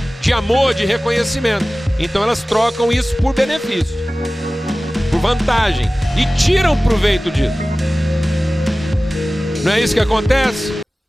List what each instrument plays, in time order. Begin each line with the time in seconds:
0.28 upright bass D#2, soft synth lead C5, kick, ride
0.53 tonewheel organ A#3 C#4 F#4, soft synth lead C#5
0.72 ride
1.16 soft synth lead C5, snare, ride
1.60 snare, ride
1.87 kick
2.04 ride
2.48 soft synth lead A#4, open hi-hat
2.75 ride
2.93 kick, ride
3.19 kick
3.37 snare, ride
3.64 snare
3.81 upright bass D#2, kick, ride
4.08 tonewheel organ A#3 C#4 F#4
4.25 ride
4.68 snare, ride
4.94 upright bass F1, snare, ride
5.13 soft synth lead F#5, snare, ride
5.39 snare, ride
5.57 upright bass F1, tonewheel organ A#3 C#4 F#4, kick, ride
5.83 kick, ride
6.02 upright bass F1, string machine G#3 D#4 F4 D#5, soft synth lead F5, kick, crash, ride
6.46 kick, ride
6.73 snare
6.90 soft synth lead D#5, snare, ride
7.35 upright bass D#2, kick, ride
7.60 tonewheel organ G#3 D#4 F4
7.79 soft synth lead C5, ride
8.23 snare, ride
8.66 snare, ride
8.93 kick
9.11 soft synth lead A#4, ride
9.55 soft synth lead G#4, open hi-hat
9.81 ride
10.00 kick, ride
10.26 kick
10.44 snare, ride
10.71 snare